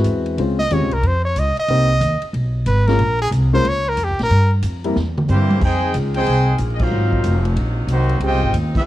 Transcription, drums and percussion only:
0.04 hi-hat pedal, ride
0.26 ride
0.38 ride
0.59 snare
0.70 hi-hat pedal, ride
0.91 ride
1.03 ride
1.36 hi-hat pedal, ride
1.57 ride
1.68 ride
2.01 hi-hat pedal, ride
2.22 ride
2.34 ride
2.66 hi-hat pedal, ride
2.88 snare, ride
2.99 ride
3.32 hi-hat pedal, ride
3.65 ride
3.97 hi-hat pedal, ride
4.19 snare, ride
4.31 ride
4.62 hi-hat pedal, ride
4.84 ride
4.96 snare
5.17 mid tom
5.28 hi-hat pedal, high tom
5.50 high tom
5.61 kick, crash
5.94 hi-hat pedal, ride
6.14 ride
6.26 ride
6.58 hi-hat pedal, ride
6.79 kick, crash
7.12 kick
7.24 hi-hat pedal, ride
7.45 ride
7.56 ride
7.88 hi-hat pedal, ride
8.09 ride
8.20 ride
8.54 hi-hat pedal, ride
8.75 kick, crash

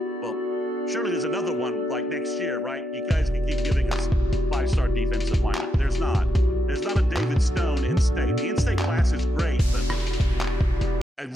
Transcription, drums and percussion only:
3.11 kick, closed hi-hat
3.51 closed hi-hat
3.58 closed hi-hat
3.65 closed hi-hat
3.71 kick, closed hi-hat
3.92 clap, closed hi-hat
4.12 kick
4.33 closed hi-hat
4.53 closed hi-hat
4.73 kick, closed hi-hat
5.14 closed hi-hat
5.20 closed hi-hat
5.27 closed hi-hat
5.34 kick, closed hi-hat
5.54 clap, closed hi-hat
5.74 kick
5.95 closed hi-hat
6.15 kick, closed hi-hat
6.35 kick, closed hi-hat
6.76 closed hi-hat
6.82 closed hi-hat
6.89 closed hi-hat
6.96 kick, closed hi-hat
7.16 clap, closed hi-hat
7.36 kick
7.57 closed hi-hat
7.77 closed hi-hat
7.97 kick, closed hi-hat
8.38 closed hi-hat
8.58 kick, closed hi-hat
8.78 clap, closed hi-hat
8.98 kick
9.19 closed hi-hat
9.39 closed hi-hat
9.59 kick, closed hi-hat
9.90 cross-stick
10.00 closed hi-hat
10.07 closed hi-hat
10.13 closed hi-hat
10.20 kick, closed hi-hat
10.40 clap, closed hi-hat
10.61 kick
10.81 closed hi-hat

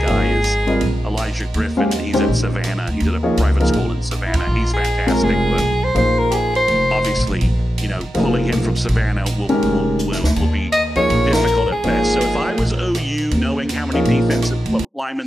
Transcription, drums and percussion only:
0.07 ride
0.44 hi-hat pedal, ride
0.67 ride
0.81 ride
1.17 cross-stick, hi-hat pedal, ride
1.40 ride
1.54 ride
1.91 hi-hat pedal, ride
2.13 ride
2.64 cross-stick, hi-hat pedal, ride
2.87 ride
3.00 ride
3.37 hi-hat pedal, ride
3.60 ride
3.73 ride
4.11 cross-stick, hi-hat pedal, ride
4.34 kick, ride
4.84 hi-hat pedal, ride
5.08 snare, ride
5.58 cross-stick, hi-hat pedal, ride
5.96 ride
6.32 hi-hat pedal, ride
6.55 ride
6.68 ride
7.04 cross-stick, hi-hat pedal, ride
7.27 ride
7.41 ride
7.78 hi-hat pedal, ride
8.01 ride
8.15 ride
8.52 cross-stick, hi-hat pedal, ride
8.76 ride
8.89 ride
9.26 hi-hat pedal, ride
9.49 ride
9.62 ride
9.99 hi-hat pedal
10.12 snare
10.24 snare
10.36 kick, crash
10.72 hi-hat pedal, ride
10.96 kick, ride
11.10 ride
11.33 snare, ride
11.47 hi-hat pedal
11.84 ride
12.21 hi-hat pedal, ride
12.58 ride
12.95 cross-stick, hi-hat pedal, ride
13.18 ride
13.31 ride
13.69 hi-hat pedal, ride
13.92 ride
14.05 ride
14.29 snare
14.42 cross-stick, hi-hat pedal, ride
14.66 ride
14.79 ride

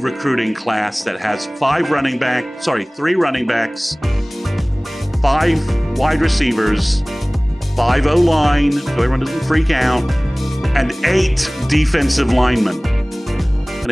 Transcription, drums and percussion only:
0.05 maracas
0.19 maracas
0.33 maracas
0.46 maracas
0.61 maracas
0.74 maracas
0.89 maracas
1.01 maracas
1.17 maracas
1.29 maracas
1.43 maracas
1.56 maracas
1.71 low conga, maracas
1.84 maracas
1.98 high conga, maracas
2.11 maracas
2.26 maracas
2.38 maracas
2.53 maracas
2.65 maracas
2.81 maracas
2.94 maracas
3.08 maracas
3.21 maracas
3.36 high conga, maracas
3.48 maracas
3.63 maracas
3.75 maracas
3.91 low conga, maracas
4.03 kick, closed hi-hat, crash, maracas, shaker
4.18 high conga, maracas
4.31 open hi-hat, maracas, shaker
4.45 closed hi-hat, low conga, shaker, maracas
4.58 kick, snare, closed hi-hat, maracas, shaker
4.72 maracas
4.85 open hi-hat, shaker, maracas
5.01 closed hi-hat, maracas, shaker
5.13 kick, closed hi-hat, maracas, shaker
5.28 maracas
5.41 open hi-hat, maracas, shaker
5.55 closed hi-hat, low conga, maracas, shaker
5.68 kick, snare, closed hi-hat, shaker, maracas
5.83 low conga, maracas
5.96 open hi-hat, maracas, shaker
6.11 closed hi-hat, maracas, shaker
6.23 kick, closed hi-hat, maracas, shaker
6.38 high conga, maracas
6.51 open hi-hat, maracas, shaker
6.66 closed hi-hat, low conga, maracas, shaker
6.78 kick, snare, closed hi-hat, shaker, maracas
6.94 maracas
7.06 open hi-hat, maracas, shaker
7.21 closed hi-hat, shaker, maracas
7.34 kick, closed hi-hat, shaker, maracas
7.49 low conga, maracas
7.61 open hi-hat, maracas, shaker
7.76 closed hi-hat, maracas, shaker
7.88 kick, snare, closed hi-hat, maracas, shaker
8.04 maracas
8.16 open hi-hat, shaker, maracas
8.32 closed hi-hat, maracas, shaker
8.43 kick, closed hi-hat, maracas, shaker
8.58 high conga, maracas
8.71 open hi-hat, maracas, shaker
8.86 closed hi-hat, low conga, shaker, maracas
8.99 kick, snare, closed hi-hat, maracas, shaker
9.14 maracas
9.26 open hi-hat, maracas, shaker
9.41 closed hi-hat, maracas, shaker
9.54 kick, closed hi-hat, maracas, shaker
9.70 maracas
9.81 open hi-hat, shaker, maracas
9.97 closed hi-hat, low conga, maracas, shaker
10.09 kick, snare, closed hi-hat, maracas, shaker
10.24 low conga, maracas
10.37 open hi-hat, maracas, shaker
10.51 closed hi-hat, maracas, shaker
10.64 kick, closed hi-hat, shaker, maracas
10.78 high conga, maracas
10.92 open hi-hat, maracas, shaker
11.06 closed hi-hat, low conga, maracas, shaker
11.19 kick, snare, closed hi-hat, shaker, maracas
11.33 maracas
11.46 open hi-hat, maracas, shaker
11.62 closed hi-hat, maracas, shaker
11.74 kick, closed hi-hat, maracas, shaker
11.88 low conga, maracas
12.01 open hi-hat, maracas, shaker
12.16 closed hi-hat, maracas, shaker
12.29 kick, snare, closed hi-hat, maracas, shaker
12.44 maracas
12.56 open hi-hat, maracas, shaker
12.71 closed hi-hat, shaker, maracas
12.84 kick, closed hi-hat, shaker, maracas
12.98 high conga, maracas
13.11 open hi-hat, maracas, shaker
13.26 closed hi-hat, low conga, maracas, shaker
13.38 kick, snare, closed hi-hat, maracas, shaker
13.53 maracas
13.67 open hi-hat, maracas, shaker
13.81 closed hi-hat, maracas

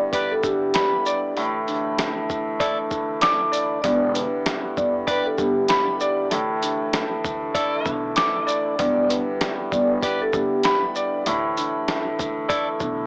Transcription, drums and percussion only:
0.13 kick, closed hi-hat
0.44 kick, shaker
0.74 snare, closed hi-hat
1.06 shaker
1.37 closed hi-hat
1.68 closed hi-hat, shaker
1.99 snare, closed hi-hat
2.30 kick, shaker
2.60 kick, closed hi-hat
2.91 kick, shaker
3.21 snare, closed hi-hat
3.53 closed hi-hat, shaker
3.84 kick, closed hi-hat
4.15 closed hi-hat, shaker
4.46 snare, closed hi-hat
4.77 kick, shaker
5.07 kick, closed hi-hat
5.38 kick, shaker
5.68 snare, closed hi-hat
6.00 shaker
6.31 closed hi-hat
6.63 closed hi-hat, shaker
6.93 snare, closed hi-hat
7.25 kick, shaker
7.55 kick, closed hi-hat
7.86 kick, shaker
8.16 snare, closed hi-hat
8.48 shaker
8.79 kick, closed hi-hat
9.10 closed hi-hat, shaker
9.41 snare, closed hi-hat
9.72 kick, shaker
10.02 kick, closed hi-hat
10.33 kick, shaker
10.63 snare, closed hi-hat
10.96 shaker
11.26 closed hi-hat
11.58 closed hi-hat, shaker
11.88 snare, closed hi-hat
12.19 kick, shaker
12.50 kick, closed hi-hat
12.80 kick, shaker

